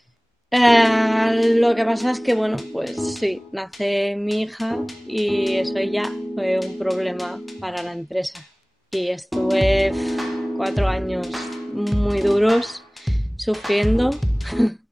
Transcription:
0.56 closed hi-hat soft
0.67 2.95 B3 medium
0.67 2.95 D#4 medium
0.67 2.95 E4 medium
0.67 2.95 G#4 medium
0.85 closed hi-hat medium
1.43 closed hi-hat medium
2.00 closed hi-hat medium
2.29 closed hi-hat soft
2.58 closed hi-hat medium
2.87 closed hi-hat soft
2.98 3.07 B3 medium
2.98 3.07 D#4 medium
2.98 3.07 E4 medium
2.98 3.07 G#4 medium
3.16 closed hi-hat medium
3.73 closed hi-hat medium
4.31 closed hi-hat medium
4.60 closed hi-hat soft
4.71 4.80 B3 medium
4.71 4.80 D#4 medium
4.71 4.80 E4 medium
4.71 4.80 G#4 medium
4.89 closed hi-hat medium
5.18 closed hi-hat soft
5.28 7.57 A3 medium
5.28 7.57 B3 medium
5.28 7.57 E4 medium
5.28 7.57 G#4 medium
5.46 closed hi-hat medium
6.04 closed hi-hat medium
6.62 closed hi-hat medium
6.90 closed hi-hat soft
7.20 closed hi-hat medium
7.48 closed hi-hat soft
7.77 closed hi-hat medium
8.35 closed hi-hat medium
8.93 closed hi-hat medium
9.32 9.87 B3 medium
9.32 9.87 D#4 medium
9.32 9.87 E4 medium
9.32 9.87 F#4 medium
9.32 closed hi-hat soft
9.51 closed hi-hat medium
9.61 kick loud
9.79 closed hi-hat soft
9.90 12.18 B3 medium
9.90 12.18 D#4 medium
9.90 12.18 E4 medium
9.90 12.18 G#4 medium
10.08 closed hi-hat medium
10.19 clap loud
10.66 closed hi-hat medium
10.77 kick loud
11.24 closed hi-hat medium
11.34 clap loud
11.52 closed hi-hat soft
11.87 closed hi-hat medium
11.92 kick loud
12.10 closed hi-hat soft
12.17 closed hi-hat soft
12.21 12.31 B3 medium
12.21 12.31 D#4 medium
12.21 12.31 E4 medium
12.21 12.31 G#4 medium
12.21 closed hi-hat soft
12.27 closed hi-hat soft
12.31 closed hi-hat soft
12.50 clap loud
12.97 closed hi-hat medium
13.07 kick medium
13.54 clap soft
13.54 closed hi-hat medium
13.65 clap loud
13.83 kick medium
13.83 closed hi-hat soft
13.94 14.04 B3 medium
13.94 14.04 D#4 medium
13.94 14.04 E4 medium
13.94 14.04 G#4 medium
14.12 closed hi-hat medium
14.23 kick loud
14.41 closed hi-hat soft
14.52 14.67 A3 medium
14.52 14.67 B3 medium
14.52 14.67 E4 medium
14.52 14.67 G#4 medium

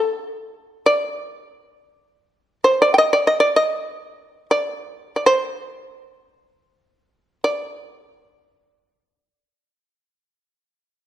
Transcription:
0.00 0.85 A4 medium
0.86 2.60 D5 medium
2.64 2.81 C5 medium
2.82 2.94 D5 medium
2.94 2.98 G5 soft
2.98 3.12 D#5 medium
3.13 3.25 D5 medium
3.27 3.39 D#5 medium
3.40 3.55 D5 medium
3.56 4.46 D#5 medium
4.51 5.14 D5 medium
5.16 5.25 D5 soft
5.26 7.40 C5 medium
7.44 11.06 D5 medium

